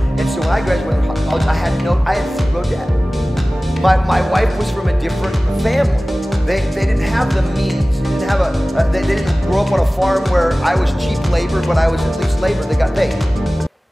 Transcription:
Already playing: C2 G3 C4 D#4 G4 A#4 C5 D5 F5 A#5
0.18 C4 D#4 G4 A#4 D5, open hi-hat
0.43 kick, clap
0.57 open hi-hat
0.67 G1, open hi-hat
0.92 C4 D#4 G4 A#4 D5, kick
1.16 G1, clap, open hi-hat
1.30 D#2, finger snap
1.41 kick, clap
1.55 F2 C4 D#4 G4 A#4 D5
1.66 C2, open hi-hat
1.80 finger snap
1.90 A#1 A#3 D4 F4 A5, kick
2.15 C4 F4 A4 A#4 D5, open hi-hat
2.20 A5
2.39 kick, clap
2.64 F1, open hi-hat
2.88 C4 F4 A4 A#4 D5, kick
3.03 F2
3.13 D2, open hi-hat
3.27 A#1
3.38 A#1, kick, clap
3.52 C4 F4 A4 A#4 D5
3.62 D#2, open hi-hat
3.76 finger snap
3.87 G3 D#4 D5, kick
4.11 A#3 F4 G4 A4 D5, open hi-hat
4.36 kick, clap
4.50 open hi-hat
4.61 A#1, open hi-hat
4.85 A#3 F4 G4 A4 D5, kick
5.10 A#1, clap, open hi-hat
5.24 G2, finger snap, open hi-hat
5.34 kick, clap
5.48 G2 A#3 F4 G4 A4 D5
5.59 D#2, open hi-hat
5.73 finger snap
5.84 C2 C4 A#4, kick, shaker
5.98 shaker
6.08 C4 D#4 G4 A#4 D5, open hi-hat
6.23 shaker
6.33 kick, clap, shaker
6.47 shaker
6.57 G1, open hi-hat
6.72 shaker
6.76 A#5
6.82 C4 D#4 G4 A#4 D5, kick, shaker
6.96 G1, shaker
7.06 D#2, open hi-hat
7.21 C2, shaker
7.31 C2, kick, clap, shaker
7.45 C4 D#4 G4 A#4 D5, shaker
7.56 C2, open hi-hat
7.70 finger snap, shaker
7.80 kick, shaker
7.95 shaker
8.05 C4 D#4 G4 A#4 D5, open hi-hat
8.19 shaker
8.30 kick, clap, shaker
8.44 open hi-hat, shaker
8.54 G1, open hi-hat
8.69 shaker
8.79 C4 D#4 G4 A#4 D5, kick, shaker
8.93 shaker
9.03 G1, clap, open hi-hat
9.17 D#2, finger snap, shaker
9.28 kick, clap, shaker
9.42 F2 C4 D#4 G4 A#4 D5, shaker
9.52 C2, open hi-hat
9.67 finger snap, shaker
9.77 A#1 A#3 D4 F4 A5, kick, shaker
9.92 shaker
9.97 A5
10.02 C4 F4 A4 A#4 D5, open hi-hat
10.15 C5, shaker
10.26 kick, clap, shaker
10.41 shaker
10.51 F1, open hi-hat
10.65 F5, shaker
10.75 C4 F4 A4 A#4 D5, kick, shaker
10.89 F2, shaker
11.00 D2, open hi-hat
11.14 A#1, shaker
11.25 kick, clap, shaker
11.39 C4 F4 A4 A#4 D5, shaker
11.49 D#2, open hi-hat
11.63 finger snap, shaker
11.74 G3 D#4 A4 D5, kick, shaker
11.88 shaker
11.98 A#3 F4 G4 A4 D5, open hi-hat
12.13 shaker
12.23 kick, clap, shaker
12.37 open hi-hat, shaker
12.48 A#1, open hi-hat
12.62 shaker
12.72 A#3 F4 G4 A4 D5, kick, shaker
12.87 shaker
12.97 A#1, clap, open hi-hat
13.11 G2, finger snap, open hi-hat, shaker
13.21 kick, clap, shaker
13.35 G2 A#3 F4 G4 A4 D5, shaker
13.46 D#2, cross-stick, open hi-hat
13.60 cross-stick, shaker

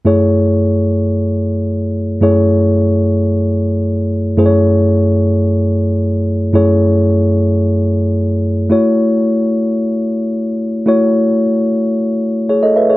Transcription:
0.05 F#2 A3 E4 G#4 C#5
2.21 F#2 A3 E4 G#4 C#5
4.37 F#2 A3 E4 G#4 C5
4.46 C#5
6.53 F#2 A3 E4 G#4 C#5
8.69 A3 E4 F#4 C#5
10.86 A3 E4 F#4 C#5
12.49 G#4 C#5
12.63 A4 D#5
12.76 B4 E5
12.90 G#4 C#5

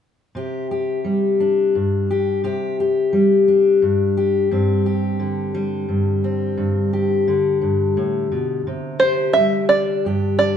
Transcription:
0.35 C3 G4
0.71 G4
1.04 G3
1.40 D4
1.75 G2
2.11 G4
2.44 C3 G4
2.80 G4
3.13 G3
3.48 D4
3.82 G2
4.17 G4
4.51 G2 C4
4.86 G4
5.20 D3
5.55 G3
5.89 G2
6.24 C4
6.58 G2
6.93 G4
7.28 D3
7.62 G2
7.97 A2
8.32 B2
8.67 C3
9.00 G4 C5
9.33 G3 E5
9.69 D4 D5
10.05 G2 G4
10.39 D4 D5

